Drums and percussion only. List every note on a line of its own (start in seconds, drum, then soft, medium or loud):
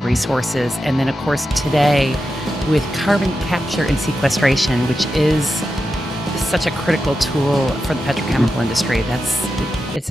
1.51 kick loud
1.51 open hi-hat medium
1.67 open hi-hat medium
1.83 snare loud
1.83 open hi-hat medium
1.99 kick medium
1.99 open hi-hat medium
2.14 kick medium
2.14 open hi-hat medium
2.30 open hi-hat medium
2.46 snare loud
2.46 open hi-hat medium
2.61 kick medium
2.61 open hi-hat medium
2.77 kick medium
2.77 open hi-hat medium
2.94 open hi-hat soft
3.09 snare loud
3.09 open hi-hat medium
3.25 kick medium
3.25 open hi-hat medium
3.41 kick medium
3.41 open hi-hat medium
3.57 open hi-hat medium
3.73 snare loud
3.73 open hi-hat medium
3.88 kick loud
3.88 open hi-hat medium
4.04 open hi-hat medium
4.20 open hi-hat medium
4.36 snare loud
4.36 open hi-hat medium
4.51 kick medium
4.51 open hi-hat medium
4.67 kick medium
4.67 open hi-hat medium
4.83 open hi-hat medium
4.99 snare loud
4.99 open hi-hat medium
5.15 kick medium
5.15 open hi-hat medium
5.30 kick medium
5.30 open hi-hat medium
5.46 open hi-hat soft
5.61 snare loud
5.61 open hi-hat medium
5.77 kick medium
5.77 open hi-hat medium
5.93 kick medium
5.93 open hi-hat medium
6.10 open hi-hat medium
6.26 snare loud
6.26 open hi-hat medium
6.41 kick medium
6.41 open hi-hat medium
6.57 kick medium
6.57 open hi-hat medium
6.73 open hi-hat medium
6.89 snare loud
6.89 open hi-hat medium
7.05 kick medium
7.05 open hi-hat medium
7.20 kick medium
7.20 open hi-hat medium
7.36 open hi-hat medium
7.53 snare loud
7.53 open hi-hat medium
7.68 kick medium
7.68 open hi-hat medium
7.85 kick medium
7.85 open hi-hat medium
8.01 open hi-hat medium
8.16 snare loud
8.16 open hi-hat medium
8.32 kick medium
8.32 open hi-hat medium
8.48 kick medium
8.48 open hi-hat medium
8.64 open hi-hat medium
8.79 snare loud
8.79 open hi-hat medium
8.95 kick loud
8.95 open hi-hat medium
9.11 open hi-hat medium
9.27 open hi-hat medium
9.43 snare loud
9.43 open hi-hat medium
9.58 kick medium
9.58 open hi-hat medium
9.74 kick medium
9.74 open hi-hat medium
9.90 open hi-hat medium